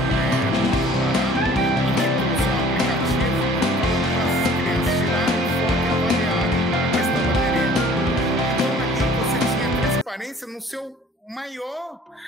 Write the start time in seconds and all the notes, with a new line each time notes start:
Already playing: C3 E3 G3 C4 C5
0.10 C2 G3 C4 E4 G4 C5, kick, open hi-hat
0.30 C3 E3 G3 C4 E4 G4 C5, high tom, tambourine
0.42 mid tom
0.52 C2 G3 C4 E4 G4 C5, snare
0.64 snare
0.72 C2 C3 E3 G3 C4 E4 G4 C5, kick, crash
0.93 C2 C4 E4 G4 C5, crash
1.13 C2 C3 E3 G3 C4 E4 G4 C5, snare, tambourine, crash
1.35 E2 C4 E4 G4 C5 A5, crash
1.46 kick
1.56 C2 C4 E4 G4 D5 G5, kick, crash
1.76 C2 G3 C4 E4 G4 D5 E5, crash
1.96 C3 E3 G3 C4 E4 G4 C5 D5, snare, tambourine, crash
2.17 C2 G3 C4 E4 G4 C5, crash
2.38 C2 C3 E3 G3 C4 E4 G4 A4, kick, crash
2.59 C2 C4 E4 G4 D5, crash
2.79 C2 C3 E3 G3 C4 E4 G4 C5, snare, tambourine, crash
3.00 E2 C4 E4 G4 C5, crash
3.11 kick
3.20 C2 C4 E4 G4 C5, kick, crash
3.40 C2 G3 C4 E4 G4 C5, crash
3.61 G2 C3 E3 G3 C4 E4 G4 C5, snare, tambourine, crash
3.82 F1 F3 A3 C4 F4 A4 C5, kick, crash
4.03 F1 F3 A3 C4 F4, crash
4.24 F1 C4 F4 A4 D5 F5, snare, crash
4.44 F1 F3 A3 C4 F4 A4 C5, snare, tambourine, crash
4.66 A1 C4 F4 A4 C5, crash
4.76 kick
4.86 F1 C4 F4 A4 B4 D#5, kick, crash
5.06 F1 A3 C4 F4 A4 B4 C5, crash
5.27 F2 F3 A3 C4 F4 A4 C5, snare, tambourine, crash
5.48 F1 A3 C4 F4 A4 C5, crash
5.69 F1 F3 A3 C4 F4 A4 D5, kick, crash
5.89 F1 C4 F4 A4 C5, snare, crash
6.10 F1 F3 A3 C4 F4 A4 C5, snare, tambourine, crash
6.31 A1 C4 F4 A4 C5, crash
6.41 kick
6.52 F1 C4 F4 A4 C5, kick, crash
6.72 F1 A3 C4 F4 A4 B4 F5, crash
6.92 F2 F3 A3 C4 F4 A4 C5 G5, snare, tambourine, crash
7.13 D2 A3 C4 F4 A4 C5, snare
7.25 floor tom
7.34 C2 C3 E3 G3 C4 E4 G4 C5 G5, kick, crash
7.54 C2 C4 E4 G4 C5, snare, crash
7.75 C2 C3 E3 G3 C4 E4 G4 A#4 C5, snare, tambourine, crash
7.96 E2 C4 E4 G4 A4, crash
8.07 kick
8.16 C2 C4 E4 G4 C5, kick, crash
8.37 C2 G3 C4 E4 G4 C5, crash
8.57 C3 E3 G3 C4 E4 G4 C5, snare, tambourine, crash
8.79 C2 G3 C4 E4 G4 C5, crash
8.99 C2 C3 E3 G3 C4 E4 G4 A4, kick, crash
9.21 C2 C4 E4 G4 C5 G5, snare, crash
9.41 C2 C3 E3 G3 C4 E4 G4 C5, snare, tambourine, crash
9.62 E2 C4 E4 G4 B4, crash
9.72 kick
9.83 C2 C4 E4 G4 C5 D5, kick, crash